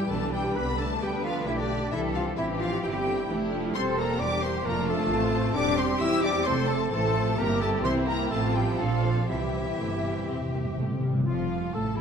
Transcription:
0.07 B1 E3 G3 A3 D4 A4 B4 A5
0.32 G3 G4 G5
0.55 C2 D3 B3 D4 B4 B5
0.78 A3 A4 A5
1.01 D2 D3 G3 B3 G4 B4 G5
1.23 F3 F4 F5
1.46 B1 E3 A3 E4 G4 E5
1.57 D3 D4 D5
1.91 C2 C3 E3 G3 E4 G4 A4 E5
2.14 F3 F4 F5
2.37 A1 E3 C4 E4 G4 E5
2.59 F3 F4 F5
2.83 G1 E3 G3 C4 E4 G4 G5
2.90 F5
2.97 G5
3.07 D3
3.29 F1 E3 A3 D4 E4 G4
3.53 F3
3.74 E1 G3 C4 G4 A4 C5 C6
3.97 A#3 A#4 A#5
4.19 E2 G3 A#3 D4 G4 D5 D6
4.42 C4 C5 C6
4.63 F1 F2 F3 A3 A#3 D4 F4 A4 A#4 A#5
4.86 A3 A4 A5
5.10 A1 E3 C4 C5
5.32 F3
5.54 E1 G3 C4 D4 G4 D5 D6
5.77 C4 C5 C6
6.00 E2 E4 G4 E5 E6
6.23 D4 D5 D6
6.45 F1 A3 C4 A4 C5 C6
6.66 A3 A4 A5
6.90 A1 E3 A3 A4 C5 A5
7.15 F3
7.37 G1 G3 A#3 C4 E4 G4 A#4 A#5
7.60 A3 A4 A5
7.82 C2 E3 C4 E4 C5 C6
8.06 A#3 A#4 A#5
8.29 A1 F3 A3 F4 A4 A5
8.53 G3 G4 G5
8.77 A#1 F3 D4 F4 A4 F5
9.03 C5
9.27 C2 C3 E3 G3 C4 E4 G4 E5
9.46 C3
9.54 C3
9.62 C3
9.70 C3
9.78 G1 C3 A3
9.85 C3
9.94 C3
10.02 C3 G3
10.10 C3
10.18 C3
10.25 E1 C3 C4
10.34 C3
10.41 C3
10.49 C3
10.53 C3 A#3
10.65 C3
10.73 C3
10.77 A1 C3 A3
10.89 C3
10.97 C3
11.03 C3 G3
11.13 C3
11.20 C3
11.25 F1 F2 F3 F4 F5
11.73 A1 A2 A3 A4 A5
11.96 E1 E2 E3 E4 E5

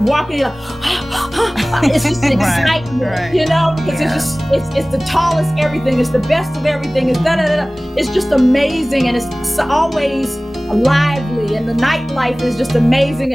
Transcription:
Already playing: A#2 C#4 A#4
0.07 A#3
0.38 C#4
0.70 A#3
1.01 C#4
1.32 F4
1.62 A#2
1.94 A#3
2.25 C#4
2.55 A#3
2.86 C#4
3.16 F4
3.46 D#3
3.77 A#3
4.09 C#4
4.39 A#3
4.71 C#4
5.00 F#4
5.31 D#3
5.62 A#3
5.92 C#4
6.23 A#3
6.54 C#4
6.83 F#4
7.14 F3
7.47 G#3
7.77 C4
8.06 G#3
8.38 C4
8.70 F4
9.00 F3
9.31 G#3
9.61 C4
9.92 G#3
10.23 C4
10.54 F4
10.85 D#3
11.15 A#3
11.48 D#4
11.78 A#3
12.09 D#4
12.39 F4
12.70 D#3
13.01 A#3

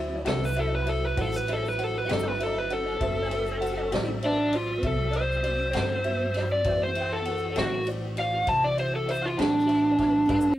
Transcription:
Already playing: D2 F#3 C4 E4 F#4 C5 E5
0.24 C2 D3 A3 C4 F#4 C5 E5, snare, ride
0.28 A4
0.45 B4
0.56 F#4 C5 E5, ride
0.60 A4
0.75 B4
0.86 F#4 A4 C5 E5, ride
1.05 B4
1.16 A1 F#4 C5 F#5, kick, ride
1.21 A4
1.36 B4
1.47 F#4 C5 E5, ride
1.53 A4
1.68 B4
1.78 F#4 C5 F#5, ride
1.84 A4
1.98 B4
2.09 G1 D3 A3 C4 F#4 A4 C5 E5, snare, ride
2.28 B4
2.39 F#4 C5 E5, ride
2.43 A4
2.58 B4
2.69 F#4 A4 C5 F#5, ride
3.00 F#1 F#3 C4 F#4 C5 E5, kick, ride
3.31 F#4 C5 E5, ride
3.60 F#4 C5 F#5, ride
3.91 A1 D3 A3 C4 F#4 C5 D5, snare, ride
4.22 D4 F#4 C5 E5, ride
4.53 F4 F#4 C5 D5, ride
4.83 C2 F#4 C5 E5, kick, ride
4.87 A4
5.12 F#4 C5 D5, ride
5.42 F#4 C5 D5, ride
5.73 G2 D3 A3 C4 F#4 C5 F#5, snare, ride
6.04 F#4 C5 E5, ride
6.34 F#4 C5 D5, snare, ride
6.52 D5
6.64 F#2 E3 C4 F#4 C5 E5, kick, ride
6.83 C5
6.95 F#4 C5 E5, ride
7.13 A4
7.25 F#4 C5 F#5, ride
7.56 A2 D3 A3 C4 F#4 C5 E5, snare, ride
7.86 F#4 C5 D5, ride
8.17 F#4 C5 D5 F5, ride
8.46 C3 F#4 C5 E5 A5, kick, ride
8.64 D5
8.77 F#4 C5 E5, ride
8.96 A4
9.07 F#4 C5 E5, ride
9.26 F4
9.37 A2 D3 A3 C4 D4 F#4 C5 D5, snare, ride
9.67 F#4 C5 E5, ride
9.98 F#4 C5 E5, kick, snare, ride
10.27 G2 G3 B3 D4 F4 A4 B4 F5, kick, ride

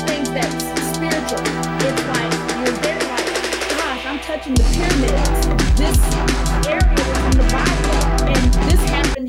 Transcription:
Already playing: E3 B3 E4 G4 A4 D5 G5, riser
0.08 snare, closed hi-hat
0.25 closed hi-hat
0.43 snare, closed hi-hat
0.51 closed hi-hat
0.60 closed hi-hat
0.77 snare, closed hi-hat
0.94 closed hi-hat
1.11 snare, closed hi-hat
1.29 closed hi-hat
1.37 closed hi-hat
1.46 snare, closed hi-hat
1.63 closed hi-hat
1.80 snare, closed hi-hat
1.89 closed hi-hat
1.98 snare, closed hi-hat
2.15 snare, closed hi-hat
2.32 snare, open hi-hat
2.49 snare, closed hi-hat
2.67 snare, closed hi-hat
2.75 closed hi-hat
2.84 snare, closed hi-hat
3.01 snare, open hi-hat
3.18 snare, closed hi-hat
3.27 snare, closed hi-hat
3.36 snare, closed hi-hat
3.44 snare
3.53 snare, closed hi-hat
3.61 snare
3.70 snare, open hi-hat
3.79 snare
4.56 E1 E3 B3 E4 G4, kick, closed hi-hat, crash
4.65 snare
4.74 closed hi-hat
4.82 snare
4.91 G1, snare, closed hi-hat
4.99 snare
5.08 cross-stick, closed hi-hat
5.17 snare
5.25 closed hi-hat
5.43 closed hi-hat
5.51 cross-stick
5.60 snare, closed hi-hat
5.68 kick
5.77 G1, closed hi-hat
5.86 snare
5.94 kick, closed hi-hat
6.03 snare
6.11 snare, closed hi-hat
6.29 snare, closed hi-hat
6.46 closed hi-hat, open hi-hat
6.63 closed hi-hat
6.72 cross-stick
6.80 kick, closed hi-hat
6.98 B1, snare, closed hi-hat, open hi-hat
7.15 snare, closed hi-hat
7.32 E1, kick, closed hi-hat
7.41 snare
7.49 closed hi-hat
7.58 snare
7.67 G1, snare, closed hi-hat
7.75 snare
7.84 cross-stick, snare, closed hi-hat
7.93 snare, closed hi-hat
8.01 closed hi-hat
8.18 closed hi-hat
8.27 cross-stick
8.36 snare, closed hi-hat
8.44 kick
8.53 G1, closed hi-hat
8.62 snare
8.70 kick, closed hi-hat
8.79 snare
8.87 snare, closed hi-hat
9.05 snare, closed hi-hat

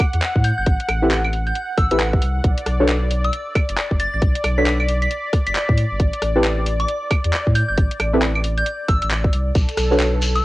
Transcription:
Already playing: F#5
0.00 kick, cross-stick, open hi-hat, claves
0.13 E2, closed hi-hat
0.22 clap, open hi-hat
0.36 A2, kick
0.44 G6, open hi-hat
0.58 G1 G6
0.66 A1, kick, closed hi-hat
0.80 closed hi-hat
0.89 A1, cross-stick, open hi-hat, claves
1.02 C4 E4 G4 A4 B4
1.11 clap, closed hi-hat
1.24 claves
1.33 open hi-hat
1.47 G6, closed hi-hat
1.55 closed hi-hat
1.78 A1 E6, kick, cross-stick, open hi-hat
1.91 A1 C4 E4 G4 A4 B4 E6, closed hi-hat
2.00 clap, closed hi-hat
2.13 kick
2.22 C2, open hi-hat
2.44 B1 D5, kick, closed hi-hat
2.58 closed hi-hat
2.66 B1, cross-stick, open hi-hat
2.80 D4 F#4 A4 B4 C#5
2.89 clap, closed hi-hat
3.11 open hi-hat
3.24 E6, closed hi-hat
3.33 closed hi-hat
3.55 kick, cross-stick, open hi-hat, claves
3.69 F#1, closed hi-hat
3.78 clap, open hi-hat
3.91 F#1, kick
4.00 A6, open hi-hat
4.13 A1 A6
4.22 B1, kick, closed hi-hat
4.35 closed hi-hat
4.44 B1, cross-stick, open hi-hat, claves
4.58 D4 F#4 A4 B4 C#5 B6
4.66 B6, clap, closed hi-hat
4.80 claves
4.89 open hi-hat
5.02 B6, closed hi-hat
5.11 closed hi-hat
5.33 kick, cross-stick, open hi-hat
5.47 F#1 B6, closed hi-hat
5.55 clap, closed hi-hat
5.69 A2, kick
5.78 open hi-hat
5.91 G1
6.00 A1, kick, closed hi-hat
6.13 closed hi-hat
6.22 A1, cross-stick, open hi-hat
6.35 C4 E4 G4 A4 B4
6.44 clap, closed hi-hat
6.66 open hi-hat
6.80 D6, closed hi-hat
6.88 closed hi-hat
7.11 kick, cross-stick, open hi-hat, claves
7.24 E2, closed hi-hat
7.33 clap, open hi-hat
7.47 A2, kick
7.55 G6, open hi-hat
7.68 G1 G6
7.77 A1, kick, closed hi-hat
7.91 closed hi-hat
8.00 A1, cross-stick, open hi-hat, claves
8.13 C4 E4 G4 A4 B4
8.22 clap, closed hi-hat
8.35 claves
8.44 open hi-hat
8.58 G6, closed hi-hat
8.66 closed hi-hat
8.88 A1 E6, kick, cross-stick, open hi-hat
9.02 A1 E6, closed hi-hat
9.11 clap, closed hi-hat
9.24 kick
9.33 C2, open hi-hat
9.55 B1 A4, kick, closed hi-hat, shekere
9.69 closed hi-hat, shekere
9.77 B1, cross-stick, open hi-hat, shekere
9.91 D4 F#4 A4 B4 C#5, shekere
10.00 clap, closed hi-hat, shekere
10.22 open hi-hat, shekere
10.35 E6, closed hi-hat, shekere

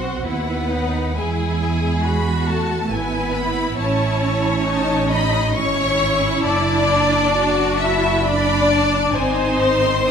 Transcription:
Already playing: B1 C4 F#4 C5 F#5
0.26 D#2 B3 E4 B4 F#5
0.72 D#4
1.16 E2 G#3 E4 G#4 G#5
2.03 F#4 B5
2.48 A3 A4 A5
2.91 G#1 B3 E4 B4 G#5
3.34 B5
3.78 A1 C#4 C#5 A5
4.66 D#4 A5
5.08 C#4 D#4 D#5 B5
5.52 G#1 C#4 E4 C#5 C#6
6.44 F#1 D4 D5 A5
7.33 F#4
7.81 E4 E5
8.24 D4 D5 B5
8.69 A5
9.12 G#1 C4 D#4 C5 G#5
9.60 C6
10.06 D#4 D#6

